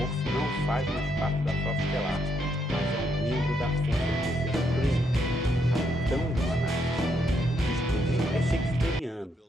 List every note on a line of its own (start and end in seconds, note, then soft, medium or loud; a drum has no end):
0.00 0.23 G2 medium
0.00 0.23 D3 medium
0.00 0.27 C5 medium
0.25 0.45 B1 medium
0.25 0.55 G2 medium
0.25 0.55 D3 medium
0.25 0.55 G3 medium
0.25 0.90 B4 medium
0.56 0.76 G1 medium
0.56 0.84 G2 medium
0.56 0.84 D3 medium
0.87 1.07 G1 medium
0.87 1.15 G2 medium
0.87 1.15 D3 medium
0.87 1.30 E5 medium
1.17 1.36 G1 medium
1.17 1.45 G2 medium
1.17 1.46 D3 medium
1.48 1.67 G1 medium
1.48 1.76 G2 medium
1.48 1.76 D3 medium
1.48 2.11 E5 loud
1.78 1.98 G1 medium
1.78 2.08 G2 medium
1.78 2.08 D3 medium
1.78 2.08 G3 medium
2.08 2.47 G1 medium
2.08 2.37 G2 medium
2.08 2.37 D3 medium
2.08 2.39 D5 medium
2.39 2.67 G2 medium
2.39 2.67 D3 medium
2.39 2.71 C5 medium
2.69 2.89 B1 medium
2.69 2.99 G2 medium
2.69 2.99 D3 medium
2.69 2.99 G3 medium
2.69 3.32 D5 medium
2.99 3.19 G1 medium
2.99 3.29 G2 medium
2.99 3.29 D3 medium
3.31 3.50 G1 medium
3.31 3.59 G2 medium
3.31 3.59 D3 medium
3.31 3.75 B4 medium
3.61 3.81 G1 medium
3.61 3.90 G2 medium
3.61 3.90 D3 medium
3.91 4.12 E1 medium
3.91 4.21 E2 medium
3.91 4.21 B2 medium
3.91 4.22 E3 loud
3.91 4.49 E5 loud
3.91 kick medium
3.91 closed hi-hat medium
4.22 4.42 E1 medium
4.22 4.50 E2 medium
4.22 4.51 B2 medium
4.22 closed hi-hat medium
4.47 4.54 C5 medium
4.52 4.92 E1 medium
4.52 4.81 E2 medium
4.52 4.81 B2 medium
4.52 4.86 D5 medium
4.52 snare loud
4.52 closed hi-hat medium
4.83 5.11 E2 medium
4.83 5.11 B2 medium
4.83 kick medium
4.83 closed hi-hat medium
4.87 5.17 C5 medium
5.13 5.34 G1 medium
5.13 5.43 E2 medium
5.13 5.43 B2 medium
5.13 5.43 E3 medium
5.13 5.79 B4 medium
5.13 kick loud
5.13 closed hi-hat medium
5.44 5.65 E1 medium
5.44 5.72 E2 medium
5.44 5.73 B2 medium
5.44 kick medium
5.44 closed hi-hat medium
5.61 snare soft
5.75 5.96 E1 medium
5.75 6.03 E2 medium
5.75 6.03 B2 medium
5.75 6.20 E5 medium
5.75 snare loud
5.75 closed hi-hat medium
6.06 6.26 E1 medium
6.06 6.34 E2 medium
6.06 6.34 B2 medium
6.06 kick medium
6.06 closed hi-hat medium
6.35 6.56 E1 medium
6.35 6.64 E2 medium
6.35 6.64 B2 medium
6.35 kick loud
6.35 closed hi-hat medium
6.41 7.01 E5 loud
6.66 6.87 E1 medium
6.66 6.96 E2 medium
6.66 6.96 B2 loud
6.66 6.96 E3 loud
6.66 closed hi-hat medium
6.98 7.36 E1 medium
6.98 7.25 E2 medium
6.98 7.25 B2 medium
6.98 snare medium
6.98 closed hi-hat medium
7.02 7.31 D5 medium
7.28 7.56 E2 medium
7.28 7.56 B2 medium
7.28 kick medium
7.28 closed hi-hat medium
7.33 7.59 C5 medium
7.57 7.78 G1 medium
7.57 7.87 E2 medium
7.57 7.87 B2 medium
7.57 7.88 E3 medium
7.57 kick medium
7.57 closed hi-hat medium
7.63 8.18 B4 medium
7.89 8.09 E1 medium
7.89 8.17 E2 medium
7.89 8.17 B2 medium
7.89 kick medium
7.89 closed hi-hat medium
8.05 snare soft
8.19 8.40 E1 medium
8.19 8.48 E2 medium
8.19 8.48 B2 medium
8.19 snare loud
8.19 closed hi-hat medium
8.26 8.66 E5 medium
8.50 8.70 F#1 medium
8.50 8.78 E2 medium
8.50 8.78 B2 medium
8.50 kick medium
8.50 closed hi-hat medium
8.80 8.99 G1 medium
8.80 8.99 G2 medium
8.80 8.99 D3 medium
8.80 8.99 G3 loud
8.80 kick loud
8.80 closed hi-hat medium
8.86 8.99 B4 medium